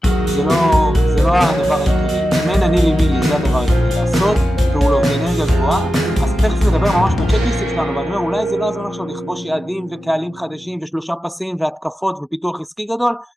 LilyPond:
<<
  \new Staff \with { instrumentName = "Soft synth lead" } { \time 4/4 \key bes \minor \tempo 4 = 133 aes'4 ges'4 bes'8 c''8 des''4 | ees''2.~ ees''8 r8 | c''4 bes'4 c''8 des''4 aes'8~ | aes'2. r4 |
bes'1~ | bes'1 | }
  \new Staff \with { instrumentName = "Steel-string acoustic guitar" } { \time 4/4 \key bes \minor <ees bes ees' ges'>8. <bes ees' ges'>8 <ees bes ees' ges'>4 <bes ees' ges'>8 <ees bes ees' ges'>8 <bes ees' ges'>8. | <ees bes ees' ges'>8. <bes ees' ges'>8 <ees bes ees' ges'>4 <bes ees' ges'>8 <ees bes ees' ges'>8 <bes ees' ges'>8. | <bes, f c' des' f'>8. <c' des' f'>8 <bes, f c' des' f'>4 <c' des' f'>8 <bes, f c' des' f'>8 <c' des' f'>8. | <f, c f aes c' f'>8. <f aes c' f'>8 <f, c f aes c' f'>4 <f aes c' f'>8 <f, c f aes c' f'>8 <f aes c' f'>8. |
<bes, f c' des' f'>1~ | <bes, f c' des' f'>1 | }
  \new Staff \with { instrumentName = "Clean electric guitar" } { \clef bass \time 4/4 \key bes \minor ges8 ges8 bes8 ees'8 ges8 bes8 des'16 ees'16 ges8 | ges8 ges8 bes8 ees'8 ges8 bes8 ees'8 ges8 | f8 f8 bes16 c'16 des'8 f8 bes16 r16 des'8 f8 | f8 f8 aes8 c'8 f8 aes8 c'8 f8 |
<f c' des'>1~ | <f c' des'>1 | }
  \new Staff \with { instrumentName = "Picked electric bass" } { \clef bass \time 4/4 \key bes \minor ees,8 ees,4 aes,,8 bes,,8 des,4 des,8 | ees,8 ees,4 ges,4 f,8 ees,8 des,8 | bes,,8 bes,,4 f,,8 f,8 aes,8 bes,8 bes,,8 | f,,8 f,,4 c,4 bes,,8 aes,,8 f,,8 |
bes,,1~ | bes,,1 | }
  \new DrumStaff \with { instrumentName = "Drums" } \drummode { \time 4/4 <hh bd>8 hh8 <hh sn>8 <hh bd>8 <hh bd>8 <hh bd>8 <hh sn>8 hho8 | <hh bd>8 hh8 <hh sn>8 <hh bd>8 <hh bd>8 <hh bd>8 <hh sn>8 <hho bd>8 | <hh bd>8 hh8 <hh sn>8 <hh bd>8 <hh bd>8 <hh bd>8 <hh sn>8 hho8 | <hh bd>8 hh8 <hh sn>8 <hh bd>8 <hh bd>8 <hh bd>8 sn16 tommh16 toml16 tomfh16 |
<cymc bd>4 r4 r4 r4 | r4 r4 r4 r4 | }
>>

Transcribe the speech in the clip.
זה לא, זה לא הדבר העיקרי, אם אין אני לי מי לי, זה הדבר העיקרי, לעשות פעולות, אנרגיה גבוהה, אז תכף נדבר ממש בצ'קליסטים שלנו, ואני אומר אולי זה לא הזמן עכשיו לכבוש יעדים וקהלים חדשים ושלושה פסים והתקפות ופיתוח עסקי גדול,